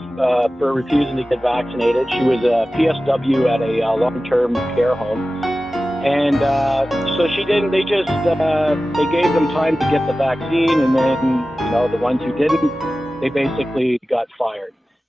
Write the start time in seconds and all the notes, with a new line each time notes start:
Already playing: F2 F3 C4 C#4 A4 A5
0.11 C4
0.26 F4
0.42 C4
0.60 F3
0.76 C4
0.90 A#1 A#2 F4 F5
1.52 F3 A#3 C#4
1.81 A#4 A#5
2.12 F3 A#3 C#4 F#4 F#5
2.73 C#1 C#2 F4 F5
3.34 F3 A#3 C#4 C#5
3.96 F3 A#3 C#4
4.55 F#1 F#2 C#4 C#5
5.15 F#3 A#3 C#4
5.43 F#4 F#5
5.73 F#3 A#3 C#4 F4 F5
6.32 A#1 A#2 D#4 D#5
6.91 F#3 A#3 C#4 C#5
7.51 F#3 A#3 C#4
8.07 G1 G2 F4 F5
8.67 F3 A#3 D4
8.95 A#4 A#5
9.23 F3 A#3 D4 A4 A5
9.80 G1 G2 G4 G5
10.40 E3 A#3 E4
10.68 C5 C6
10.98 E3 A#3 E4 A#4 A#5
11.58 G#1 G#2 G#4 G#5
12.20 E3 B3 D4
12.49 C#5 C#6
12.81 E3 B3 D4 B4 B5
13.44 A1 A2 E4 E5